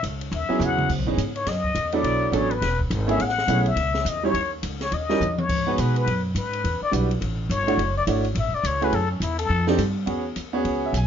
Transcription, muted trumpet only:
0.35 0.66 E5 medium
0.65 0.92 F#5 medium
1.36 1.50 C#5 loud
1.49 1.97 D#5 medium
1.96 2.36 D5 medium
2.34 2.52 C#5 medium
2.51 2.80 B4 loud
3.10 3.23 E5 loud
3.22 3.70 F#5 loud
3.68 4.11 E5 loud
4.09 4.25 D#5 medium
4.26 4.51 C#5 loud
4.83 4.96 C#5 medium
4.94 5.41 D#5 loud
5.39 5.82 C#5 medium
5.80 5.97 B4 medium
5.98 6.24 B4 medium
6.38 6.80 B4 medium
6.83 6.93 D5 loud
7.51 7.94 C#5 medium
7.98 8.04 D5 loud
8.39 8.56 E5 medium
8.55 8.68 D5 loud
8.66 8.86 C#5 medium
8.84 8.97 B4 loud
8.95 9.11 A4 loud
9.11 9.24 C#4 medium
9.23 9.39 E4 medium
9.39 9.66 A4 loud

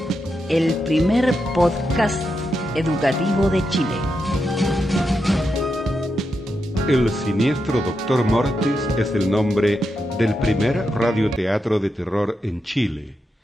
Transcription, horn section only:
1.90 2.15 F#3 loud
1.90 2.14 A#3 medium
1.90 2.15 C#4 loud
2.20 2.45 F#3 medium
2.20 2.45 A#3 medium
2.20 2.45 D#4 medium
2.51 2.75 A#3 medium
2.51 2.76 C#4 medium
2.51 2.76 F4 medium
2.82 3.06 A#3 medium
2.82 3.06 C#4 medium
2.82 3.06 F#4 loud
3.13 3.70 A#3 medium
3.13 3.70 C#4 medium
3.13 3.69 F4 medium
3.73 4.17 F#3 medium
3.73 4.17 A#3 medium
3.73 4.17 D#4 loud
6.76 7.01 C#3 medium
6.76 7.01 A3 loud
6.76 7.01 C#4 loud
7.06 7.31 G#3 medium
7.06 7.31 C4 medium
7.06 7.31 D#4 medium
7.36 7.61 A3 medium
7.36 7.61 C#4 medium
7.36 7.61 F4 medium
7.66 7.91 A3 loud
7.66 7.91 C#4 medium
7.66 7.91 F#4 loud
7.97 8.55 A3 medium
7.97 8.55 C#4 medium
7.97 8.55 F#4 loud
8.57 9.02 C#4 medium
8.57 9.02 F4 medium
8.57 9.02 G#4 loud

